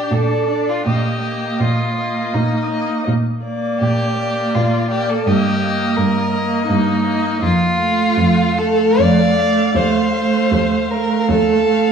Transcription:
Already playing: viola D4, violin G4 D5
0.11 cello A#2, violin A4
0.50 viola D4, violin D5
0.69 violin F4
0.86 cello A#2, viola A#3, violin G4 D#5
1.23 viola A#3, violin D#5
1.60 cello A#2, violin F4
1.97 viola A#3, violin D#5
2.34 cello A#2, violin D#4
2.71 viola A#3, violin D#5
3.07 cello A#2
3.44 viola A#3, violin D5
3.80 cello A#2, violin G4
4.17 viola A#3, violin D5
4.55 cello A#2, violin F4
4.90 viola A#3, violin G4 D5
5.09 violin A4
5.26 cello G2, viola A#3, violin G4 D#5
5.61 viola A#3, violin D#5
5.96 cello G2, violin A#4
6.32 viola A#3, violin D#5
6.67 cello G2, violin D#4
7.04 viola A#3, violin D#5
7.42 cello F2, violin F4
7.78 viola A3, violin F5
8.16 cello F2
8.56 viola A3, violin A4 F5
8.99 cello F2, violin D5
9.37 viola A3, violin F5
9.74 cello D#2, viola A3, violin C5 F5
10.14 viola A3, violin F5
10.52 cello D#2
10.91 viola A3, violin A#4 F5
11.29 cello D#2, violin A4
11.67 viola A3, violin F5

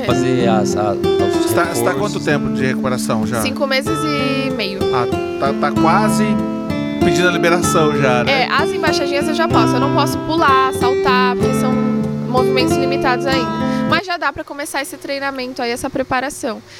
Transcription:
0.07 steel-string acoustic guitar C3 F4
0.40 steel-string acoustic guitar G3
0.72 muted steel-string acoustic guitar stroke
1.04 steel-string acoustic guitar G4
1.19 steel-string acoustic guitar F4
1.33 steel-string acoustic guitar E4, muted steel-string acoustic guitar stroke
1.64 steel-string acoustic guitar D4
1.97 steel-string acoustic guitar D2
2.30 steel-string acoustic guitar A3
2.59 muted steel-string acoustic guitar stroke
3.23 muted steel-string acoustic guitar stroke
3.86 steel-string acoustic guitar D2 A4
4.19 steel-string acoustic guitar C4
4.50 muted steel-string acoustic guitar stroke
4.81 steel-string acoustic guitar G4
5.12 steel-string acoustic guitar F4, muted steel-string acoustic guitar stroke
5.46 steel-string acoustic guitar A3
5.76 steel-string acoustic guitar D2 E4
6.09 steel-string acoustic guitar C4
6.39 muted steel-string acoustic guitar stroke
6.70 steel-string acoustic guitar D4
7.01 steel-string acoustic guitar F4, muted steel-string acoustic guitar stroke
7.32 steel-string acoustic guitar A3
7.63 steel-string acoustic guitar D2 A4
7.95 steel-string acoustic guitar D4
8.27 muted steel-string acoustic guitar stroke
8.59 steel-string acoustic guitar G4
8.87 steel-string acoustic guitar F4, muted steel-string acoustic guitar stroke
9.21 steel-string acoustic guitar A#3
9.50 steel-string acoustic guitar C3 E4
9.83 steel-string acoustic guitar D4
10.13 muted steel-string acoustic guitar stroke
10.38 steel-string acoustic guitar A4
10.48 steel-string acoustic guitar G4
10.75 muted steel-string acoustic guitar stroke
10.81 steel-string acoustic guitar G4
11.07 steel-string acoustic guitar G3
11.40 steel-string acoustic guitar D2 D3 A3 C4 A4
11.72 steel-string acoustic guitar C4
12.03 muted steel-string acoustic guitar stroke
12.37 steel-string acoustic guitar G4
12.60 steel-string acoustic guitar E4
12.67 steel-string acoustic guitar F4, muted steel-string acoustic guitar stroke
13.28 steel-string acoustic guitar D2
13.32 steel-string acoustic guitar E4
13.60 steel-string acoustic guitar C4
13.90 muted steel-string acoustic guitar stroke

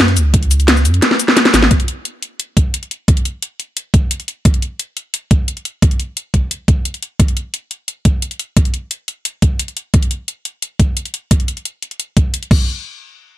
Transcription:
Already playing: sub bass F#2
0.08 closed hi-hat
0.17 sub bass C#2, closed hi-hat, cabasa
0.34 kick, closed hi-hat
0.43 closed hi-hat
0.51 closed hi-hat, cabasa
0.60 closed hi-hat, cabasa
0.68 snare, closed hi-hat
0.77 cabasa
0.85 sub bass F#2, closed hi-hat, cabasa
0.94 closed hi-hat
1.02 snare, closed hi-hat
1.11 snare
1.20 closed hi-hat, cabasa
1.28 snare
1.37 snare, closed hi-hat
1.45 snare, closed hi-hat
1.54 sub bass G#1, snare, closed hi-hat, cabasa
1.63 snare
1.71 kick, closed hi-hat
1.80 closed hi-hat
1.88 closed hi-hat
2.05 closed hi-hat
2.22 closed hi-hat
2.40 closed hi-hat
2.57 kick, closed hi-hat
2.74 closed hi-hat
2.83 closed hi-hat
2.91 closed hi-hat
3.08 kick, closed hi-hat
3.17 closed hi-hat
3.25 closed hi-hat
3.42 closed hi-hat
3.60 closed hi-hat
3.77 closed hi-hat
3.94 kick, closed hi-hat
4.11 closed hi-hat
4.20 closed hi-hat
4.28 closed hi-hat
4.45 kick, closed hi-hat
4.54 closed hi-hat
4.62 closed hi-hat
4.79 closed hi-hat
4.97 closed hi-hat
5.14 closed hi-hat
5.31 kick, closed hi-hat
5.48 closed hi-hat
5.57 closed hi-hat
5.65 closed hi-hat
5.82 kick, closed hi-hat
5.91 closed hi-hat
6.00 closed hi-hat
6.17 closed hi-hat
6.34 kick, closed hi-hat
6.51 closed hi-hat
6.68 kick, closed hi-hat
6.85 closed hi-hat
6.94 closed hi-hat
7.03 closed hi-hat
7.20 kick, closed hi-hat
7.28 closed hi-hat
7.37 closed hi-hat
7.54 closed hi-hat
7.71 closed hi-hat
7.88 closed hi-hat
8.05 kick, closed hi-hat
8.22 closed hi-hat
8.31 closed hi-hat
8.39 closed hi-hat
8.57 kick, closed hi-hat
8.65 closed hi-hat
8.74 closed hi-hat
8.91 closed hi-hat
9.08 closed hi-hat
9.25 closed hi-hat
9.42 kick, closed hi-hat
9.59 closed hi-hat
9.68 closed hi-hat
9.77 closed hi-hat
9.94 kick, closed hi-hat
10.03 closed hi-hat
10.11 closed hi-hat
10.28 closed hi-hat
10.45 closed hi-hat
10.62 closed hi-hat
10.80 kick, closed hi-hat
10.97 closed hi-hat
11.05 closed hi-hat
11.14 closed hi-hat
11.31 kick, closed hi-hat
11.40 closed hi-hat
11.48 closed hi-hat
11.57 closed hi-hat
11.65 closed hi-hat
11.82 closed hi-hat
11.91 closed hi-hat
12.00 closed hi-hat
12.17 kick, closed hi-hat
12.34 closed hi-hat
12.43 closed hi-hat
12.51 kick, crash

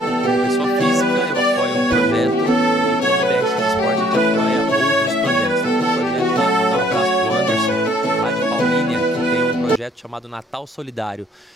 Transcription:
Already playing: fiddle A4, accordion A4
0.06 steel-string acoustic guitar E3 G3 B3 G4
0.23 steel-string acoustic guitar E3 G3 B3 G4, fiddle G4, accordion G4
0.44 steel-string acoustic guitar E3 G3 B3 G4
0.61 steel-string acoustic guitar E3 G3 B3 G4, fiddle G4, accordion G4 D5
0.74 accordion D5
0.79 steel-string acoustic guitar E3 G3 B3 G4, accordion C#5, fiddle C#5
0.99 accordion B4, fiddle B4
1.17 steel-string acoustic guitar E3 G3 B3 G4
1.35 steel-string acoustic guitar E3 G3 B3 G4, fiddle D5, accordion D5
1.55 fiddle C#5, accordion C#5
1.72 steel-string acoustic guitar E3 G3 B3 G4, accordion C#5
1.91 steel-string acoustic guitar A2 E3 B3 C#4 E4, fiddle B4, accordion B4
2.10 fiddle G4, accordion G4
2.22 accordion G4
2.28 steel-string acoustic guitar E3 B3 C#4 E4, fiddle F#4
2.34 fiddle G4, accordion G4
2.46 steel-string acoustic guitar A2 E3 B3 C#4 E4, fiddle A4, accordion A4
2.84 steel-string acoustic guitar E3 B3 C#4 E4
3.01 steel-string acoustic guitar A2 F#3 A3 C#4 F#4, fiddle C#5, accordion C#5
3.22 fiddle B4, accordion B4
3.39 steel-string acoustic guitar F#3 A3 C#4 F#4, accordion A4
3.57 steel-string acoustic guitar A2 F#3 A3 C#4 F#4, accordion A4, fiddle A4
3.79 fiddle G4, accordion G4
3.95 steel-string acoustic guitar F#3 A3 C#4 F#4, accordion F#4
4.13 steel-string acoustic guitar A2 E3 A3 C#4 E4, fiddle B4, accordion B4
4.34 fiddle A4, accordion A4
4.51 steel-string acoustic guitar E3 A3 C#4 E4
4.68 steel-string acoustic guitar A2 E3 A3 C#4 E4, fiddle C#5, accordion C#5
5.07 steel-string acoustic guitar E3 A3 C#4 E4, fiddle E5, accordion E5
5.25 steel-string acoustic guitar E3 G3 B3 G4, fiddle C#5, accordion C#5
5.45 fiddle B4, accordion B4
5.62 steel-string acoustic guitar E3 G3 B3 G4, fiddle A4, accordion A4
5.80 steel-string acoustic guitar E3 G3 B3 G4, fiddle A4, accordion A4
5.97 fiddle A4
6.01 fiddle G4, accordion G4
6.18 steel-string acoustic guitar E3 G3 B3 G4, fiddle F#4, accordion F#4
6.30 fiddle B4
6.36 steel-string acoustic guitar F#3 A3 C#4 F#4, fiddle A4, accordion A4
6.73 steel-string acoustic guitar F#3 A3 C#4 F#4, fiddle B4, accordion B4
6.91 steel-string acoustic guitar F#3 A3 C#4 F#4, fiddle C#5, accordion C#5
7.30 steel-string acoustic guitar F#3 A3 C#4 F#4, fiddle D5, accordion D5
7.43 steel-string acoustic guitar A2, accordion D5
7.47 steel-string acoustic guitar E3 A3 C#4 E4, fiddle C#5, accordion C#5
7.68 fiddle B4, accordion B4
7.85 steel-string acoustic guitar E3 A3 C#4 E4, fiddle A4, accordion A4
8.03 steel-string acoustic guitar A2 E3 A3 C#4 E4, fiddle A4, accordion A4
8.24 fiddle B4, accordion B4
8.41 steel-string acoustic guitar E3 A3 C#4 E4, fiddle C#5, accordion C#5
8.58 steel-string acoustic guitar E3 G3 B3 E4, fiddle B4, accordion B4
8.86 accordion C#5
8.91 fiddle B4, accordion B4
8.96 steel-string acoustic guitar E3 G3 B3 E4
9.14 steel-string acoustic guitar E3 G3 B3 E4, accordion A4
9.21 fiddle B4, accordion B4
9.52 steel-string acoustic guitar E3 G3 B3 E4
9.69 steel-string acoustic guitar E3 G3 B3 E4, fiddle A4, accordion A4, harp A4

